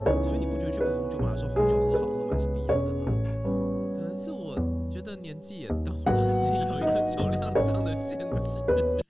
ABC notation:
X:1
M:4/4
L:1/8
Q:"Swing 16ths" 1/4=80
K:G#m
V:1 name="Felt piano"
[Cc]2 [B,B]2 [G,G] [B,B]2 [Cc]- | [Cc] z6 z | [Ff]2 [Dd]2 [Cc]3 [B,B] |]
V:2 name="Felt piano"
[E,B,D]8 | z [=G,B,C]6- [G,B,C] | [F,A,B,] z6 z |]
V:3 name="Double bass" clef=bass
C,,3 A,,, B,,, z C,, E,,, | =A,,,2 z2 E,, z2 D,, | G,,,3 F,,, G,,, z A,,, D,, |]